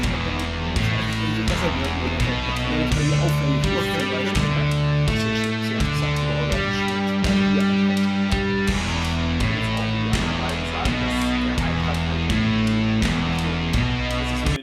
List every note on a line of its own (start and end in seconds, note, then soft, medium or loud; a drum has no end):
0.03 0.72 E1 medium
0.03 0.74 E2 loud
0.03 kick loud
0.03 ride loud
0.39 ride medium
0.75 1.44 A1 medium
0.75 1.46 A2 loud
0.75 kick loud
0.75 ride loud
1.12 ride medium
1.48 2.16 E1 medium
1.48 2.19 E2 loud
1.48 kick loud
1.48 snare loud
1.48 ride loud
1.84 ride medium
2.19 2.88 B1 medium
2.19 2.90 B2 loud
2.19 kick loud
2.19 ride loud
2.56 ride medium
2.91 3.60 D2 medium
2.91 3.62 D3 loud
2.91 kick loud
2.91 crash loud
3.11 snare soft
3.28 ride medium
3.62 4.32 G2 medium
3.62 4.34 G3 medium
3.62 kick loud
3.62 ride loud
3.99 ride medium
4.34 5.04 D2 medium
4.34 5.06 D3 loud
4.34 kick loud
4.34 snare loud
4.34 ride loud
4.71 ride medium
5.08 5.76 A2 medium
5.08 5.79 A3 loud
5.08 kick loud
5.08 ride loud
5.44 ride medium
5.79 6.48 D2 medium
5.79 6.50 D3 loud
5.79 kick loud
5.79 ride loud
6.01 snare soft
6.16 ride medium
6.50 7.20 G2 medium
6.50 7.22 G3 medium
6.50 kick loud
6.50 ride loud
6.88 ride medium
7.23 8.28 G2 medium
7.23 8.30 G3 loud
7.23 kick loud
7.23 snare loud
7.23 ride loud
7.60 ride medium
7.97 ride loud
8.31 8.66 G2 medium
8.31 8.66 G3 loud
8.31 kick loud
8.31 ride medium
8.67 9.36 E1 loud
8.67 9.39 E2 loud
8.67 kick loud
8.67 crash loud
8.88 snare soft
9.04 ride medium
9.40 10.09 A1 medium
9.40 10.11 A2 loud
9.40 kick loud
9.40 ride loud
9.77 ride medium
10.13 10.81 E1 medium
10.13 10.84 E2 loud
10.13 kick loud
10.13 snare loud
10.13 ride loud
10.49 ride medium
10.84 11.53 B1 loud
10.84 11.55 B2 loud
10.84 kick loud
10.84 ride loud
11.21 ride medium
11.58 12.26 E1 medium
11.58 12.28 E2 loud
11.58 kick loud
11.58 ride loud
11.94 ride medium
12.29 12.98 A1 medium
12.29 13.00 A2 medium
12.29 kick loud
12.29 ride loud
12.67 ride medium
13.02 13.70 E1 medium
13.02 13.73 E2 loud
13.02 kick loud
13.02 snare loud
13.02 ride loud
13.38 ride medium
13.73 14.42 B1 loud
13.73 14.45 B2 loud
13.73 kick loud
13.73 ride loud
14.10 ride medium
14.46 14.56 D2 medium
14.46 14.56 D3 loud
14.46 kick loud
14.46 crash loud